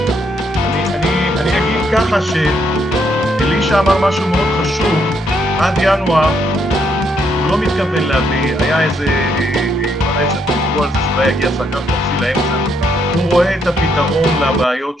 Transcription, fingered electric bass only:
0, 0, Header, 1, 2, 480
1, 0, Start_track
1, 0, Tempo, 472069
1, 1524, Time_signature, 4, 2, 24, 8
1, 14886, End_track
2, 0, Start_track
2, 0, Title_t, "Fingered electric bass"
2, 0, Program_c, 0, 33
2, 81, Note_on_c, 0, 35, 74
2, 521, Note_off_c, 0, 35, 0
2, 558, Note_on_c, 0, 31, 80
2, 1000, Note_off_c, 0, 31, 0
2, 1043, Note_on_c, 0, 38, 78
2, 1322, Note_off_c, 0, 38, 0
2, 1357, Note_on_c, 0, 37, 83
2, 1512, Note_off_c, 0, 37, 0
2, 1530, Note_on_c, 0, 38, 84
2, 1807, Note_off_c, 0, 38, 0
2, 1838, Note_on_c, 0, 38, 73
2, 1993, Note_off_c, 0, 38, 0
2, 2007, Note_on_c, 0, 42, 85
2, 2447, Note_off_c, 0, 42, 0
2, 2489, Note_on_c, 0, 38, 84
2, 2929, Note_off_c, 0, 38, 0
2, 2970, Note_on_c, 0, 45, 82
2, 3249, Note_off_c, 0, 45, 0
2, 3281, Note_on_c, 0, 45, 79
2, 3436, Note_off_c, 0, 45, 0
2, 3450, Note_on_c, 0, 38, 84
2, 3729, Note_off_c, 0, 38, 0
2, 3756, Note_on_c, 0, 38, 74
2, 3914, Note_off_c, 0, 38, 0
2, 3934, Note_on_c, 0, 42, 86
2, 4373, Note_off_c, 0, 42, 0
2, 4414, Note_on_c, 0, 38, 86
2, 4854, Note_off_c, 0, 38, 0
2, 4891, Note_on_c, 0, 45, 78
2, 5171, Note_off_c, 0, 45, 0
2, 5205, Note_on_c, 0, 33, 82
2, 5361, Note_off_c, 0, 33, 0
2, 5377, Note_on_c, 0, 31, 87
2, 5655, Note_off_c, 0, 31, 0
2, 5688, Note_on_c, 0, 31, 78
2, 5843, Note_off_c, 0, 31, 0
2, 5854, Note_on_c, 0, 35, 81
2, 6295, Note_off_c, 0, 35, 0
2, 6338, Note_on_c, 0, 31, 84
2, 6777, Note_off_c, 0, 31, 0
2, 6824, Note_on_c, 0, 38, 84
2, 7100, Note_off_c, 0, 38, 0
2, 7125, Note_on_c, 0, 38, 82
2, 7282, Note_off_c, 0, 38, 0
2, 7304, Note_on_c, 0, 38, 80
2, 7579, Note_off_c, 0, 38, 0
2, 7613, Note_on_c, 0, 38, 81
2, 7766, Note_off_c, 0, 38, 0
2, 7781, Note_on_c, 0, 42, 83
2, 8219, Note_off_c, 0, 42, 0
2, 8266, Note_on_c, 0, 38, 88
2, 8701, Note_off_c, 0, 38, 0
2, 8735, Note_on_c, 0, 45, 80
2, 9014, Note_off_c, 0, 45, 0
2, 9042, Note_on_c, 0, 30, 73
2, 9200, Note_off_c, 0, 30, 0
2, 9218, Note_on_c, 0, 31, 86
2, 9495, Note_off_c, 0, 31, 0
2, 9525, Note_on_c, 0, 31, 78
2, 9681, Note_off_c, 0, 31, 0
2, 9694, Note_on_c, 0, 35, 86
2, 10134, Note_off_c, 0, 35, 0
2, 10174, Note_on_c, 0, 31, 81
2, 10613, Note_off_c, 0, 31, 0
2, 10659, Note_on_c, 0, 38, 83
2, 10935, Note_off_c, 0, 38, 0
2, 10953, Note_on_c, 0, 38, 79
2, 11113, Note_off_c, 0, 38, 0
2, 11131, Note_on_c, 0, 31, 91
2, 11410, Note_off_c, 0, 31, 0
2, 11441, Note_on_c, 0, 31, 80
2, 11597, Note_off_c, 0, 31, 0
2, 11612, Note_on_c, 0, 35, 83
2, 12050, Note_off_c, 0, 35, 0
2, 12088, Note_on_c, 0, 31, 86
2, 12527, Note_off_c, 0, 31, 0
2, 12581, Note_on_c, 0, 38, 87
2, 12853, Note_off_c, 0, 38, 0
2, 12880, Note_on_c, 0, 38, 86
2, 13034, Note_off_c, 0, 38, 0
2, 13048, Note_on_c, 0, 31, 85
2, 13325, Note_off_c, 0, 31, 0
2, 13366, Note_on_c, 0, 31, 82
2, 13517, Note_off_c, 0, 31, 0
2, 13536, Note_on_c, 0, 35, 88
2, 13969, Note_off_c, 0, 35, 0
2, 14000, Note_on_c, 0, 31, 90
2, 14439, Note_off_c, 0, 31, 0
2, 14488, Note_on_c, 0, 38, 85
2, 14763, Note_off_c, 0, 38, 0
2, 14793, Note_on_c, 0, 38, 78
2, 14886, Note_off_c, 0, 38, 0
2, 14886, End_track
0, 0, End_of_file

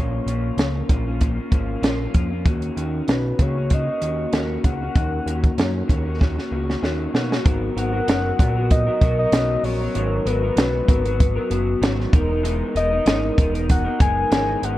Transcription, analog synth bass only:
0, 0, Header, 1, 2, 480
1, 0, Start_track
1, 0, Key_signature, 5, "minor"
1, 0, Tempo, 624350
1, 1889, Time_signature, 4, 2, 24, 8
1, 11362, End_track
2, 0, Start_track
2, 0, Title_t, "Analog synth bass"
2, 0, Program_c, 0, 38
2, 0, Note_on_c, 0, 34, 99
2, 160, Note_off_c, 0, 34, 0
2, 201, Note_on_c, 0, 34, 96
2, 396, Note_off_c, 0, 34, 0
2, 440, Note_on_c, 0, 37, 85
2, 635, Note_off_c, 0, 37, 0
2, 685, Note_on_c, 0, 34, 93
2, 1071, Note_off_c, 0, 34, 0
2, 1166, Note_on_c, 0, 32, 88
2, 1359, Note_off_c, 0, 32, 0
2, 1401, Note_on_c, 0, 34, 85
2, 1596, Note_off_c, 0, 34, 0
2, 1650, Note_on_c, 0, 41, 78
2, 1888, Note_on_c, 0, 39, 90
2, 1900, Note_off_c, 0, 41, 0
2, 2081, Note_off_c, 0, 39, 0
2, 2126, Note_on_c, 0, 39, 97
2, 2319, Note_off_c, 0, 39, 0
2, 2369, Note_on_c, 0, 35, 96
2, 2561, Note_off_c, 0, 35, 0
2, 2606, Note_on_c, 0, 37, 98
2, 2991, Note_off_c, 0, 37, 0
2, 3086, Note_on_c, 0, 39, 74
2, 3280, Note_off_c, 0, 39, 0
2, 3326, Note_on_c, 0, 39, 88
2, 3519, Note_off_c, 0, 39, 0
2, 3567, Note_on_c, 0, 37, 75
2, 3760, Note_off_c, 0, 37, 0
2, 3810, Note_on_c, 0, 39, 101
2, 4002, Note_off_c, 0, 39, 0
2, 4045, Note_on_c, 0, 39, 94
2, 4239, Note_off_c, 0, 39, 0
2, 4287, Note_on_c, 0, 42, 87
2, 4480, Note_off_c, 0, 42, 0
2, 4530, Note_on_c, 0, 39, 90
2, 4914, Note_off_c, 0, 39, 0
2, 5009, Note_on_c, 0, 37, 82
2, 5201, Note_off_c, 0, 37, 0
2, 5248, Note_on_c, 0, 39, 78
2, 5441, Note_off_c, 0, 39, 0
2, 5489, Note_on_c, 0, 47, 84
2, 5681, Note_off_c, 0, 47, 0
2, 5733, Note_on_c, 0, 32, 108
2, 5923, Note_off_c, 0, 32, 0
2, 5970, Note_on_c, 0, 32, 103
2, 6162, Note_off_c, 0, 32, 0
2, 6212, Note_on_c, 0, 30, 90
2, 6402, Note_off_c, 0, 30, 0
2, 6453, Note_on_c, 0, 34, 103
2, 6835, Note_off_c, 0, 34, 0
2, 6929, Note_on_c, 0, 35, 87
2, 7121, Note_off_c, 0, 35, 0
2, 7167, Note_on_c, 0, 35, 102
2, 7359, Note_off_c, 0, 35, 0
2, 7407, Note_on_c, 0, 34, 84
2, 7599, Note_off_c, 0, 34, 0
2, 7651, Note_on_c, 0, 32, 109
2, 7841, Note_off_c, 0, 32, 0
2, 7886, Note_on_c, 0, 32, 105
2, 8078, Note_off_c, 0, 32, 0
2, 8123, Note_on_c, 0, 35, 83
2, 8316, Note_off_c, 0, 35, 0
2, 8369, Note_on_c, 0, 32, 100
2, 8752, Note_off_c, 0, 32, 0
2, 8843, Note_on_c, 0, 30, 94
2, 9036, Note_off_c, 0, 30, 0
2, 9084, Note_on_c, 0, 32, 94
2, 9276, Note_off_c, 0, 32, 0
2, 9327, Note_on_c, 0, 28, 90
2, 9710, Note_off_c, 0, 28, 0
2, 9805, Note_on_c, 0, 28, 104
2, 9997, Note_off_c, 0, 28, 0
2, 10041, Note_on_c, 0, 32, 91
2, 10234, Note_off_c, 0, 32, 0
2, 10288, Note_on_c, 0, 28, 104
2, 10671, Note_off_c, 0, 28, 0
2, 10764, Note_on_c, 0, 30, 93
2, 10956, Note_off_c, 0, 30, 0
2, 11005, Note_on_c, 0, 32, 95
2, 11197, Note_off_c, 0, 32, 0
2, 11243, Note_on_c, 0, 32, 85
2, 11362, Note_off_c, 0, 32, 0
2, 11362, End_track
0, 0, End_of_file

